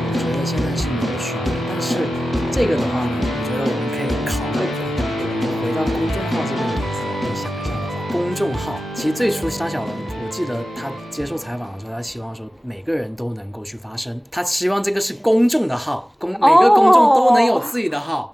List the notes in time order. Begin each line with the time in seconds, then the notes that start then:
Already playing: E2 B2 E3
0.04 shaker
0.13 snare, crash, shaker
0.35 shaker
0.57 kick, snare, crash, shaker
0.69 shaker
0.78 E3, kick, shaker
0.83 E2 B2
1.00 E2, snare, crash, shaker
1.05 B2 E3
1.14 shaker
1.25 shaker
1.36 shaker
1.46 E2 B2, kick, snare, crash, shaker
1.51 E3
1.58 shaker
1.69 shaker
1.81 shaker
1.90 snare, crash, shaker
2.14 shaker
2.33 kick, snare, crash, shaker
2.47 shaker
2.56 B2 E3, kick, shaker
2.60 E2
2.78 E2 B2, snare, crash, shaker
2.83 E3
3.01 shaker
3.12 shaker
3.21 D3 A3, kick, snare, crash, shaker
3.26 D4
3.34 shaker
3.45 shaker
3.56 shaker
3.65 snare, crash, shaker
3.88 shaker
4.09 kick, snare, crash, shaker
4.21 shaker
4.30 A3 D4, kick, shaker
4.35 D3
4.53 D3 A3, snare, crash, shaker
4.58 D4
4.64 shaker
4.74 shaker
4.87 shaker
4.97 A2, kick, snare, crash, shaker
5.02 E3 A3
5.08 shaker
5.19 shaker
5.30 shaker
5.41 snare, crash, shaker
5.52 shaker
5.64 shaker
5.76 shaker
5.86 kick, snare, crash, shaker
5.98 shaker
6.08 E3 A3, kick, shaker
6.13 A2
6.20 shaker
6.31 A2 E3, snare, crash, shaker
6.36 A3
6.45 shaker
6.55 A4, snare
6.66 snare, shaker
6.75 G2 D3, kick, open hi-hat, shaker
6.80 G3 B4
7.00 shaker
7.14 B4
7.21 snare, open hi-hat, shaker
7.43 D3 G3 D5, shaker
7.47 G2
7.65 D5, kick, open hi-hat, shaker
7.89 B4, shaker
8.09 snare, open hi-hat, shaker
8.31 G4, shaker
8.43 shaker
8.53 G2 D3 A4, kick, open hi-hat, shaker
8.59 G3
8.75 G4, shaker
8.97 snare, open hi-hat, shaker
9.19 D3 G3 G4, shaker
9.23 G2
9.42 B4, kick, open hi-hat, shaker
9.76 shaker
9.86 snare, open hi-hat, shaker
10.07 A2 E3 A4, kick, shaker
10.12 A3
10.22 shaker
10.31 C5, open hi-hat, shaker
10.54 shaker
10.64 C5
10.76 A2 E3, snare, open hi-hat, shaker
10.80 A3
10.97 D5, shaker
11.20 kick, open hi-hat, shaker
11.42 D5, shaker
11.64 snare, open hi-hat, shaker
11.85 A2 E3 C5, shaker
11.90 A3
11.98 shaker
12.08 kick, open hi-hat, shaker
12.32 shaker
12.44 shaker
12.53 A2 E3, snare, open hi-hat, shaker
12.58 A3
12.76 kick, shaker
12.99 kick, open hi-hat, shaker
13.20 kick, shaker
13.43 snare, open hi-hat, shaker
13.66 kick, shaker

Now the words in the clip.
我觉得现在是没有区别，但是。这个的话呢，我觉得我们可以考个古。我们回到公众号这个名字的，你想一下的话，公众号其实最初张小龙，我记得他接受采访的时候，他希望说每个人都能够去发声，他希望这个是公众的号，公每个公众都能有自己的号。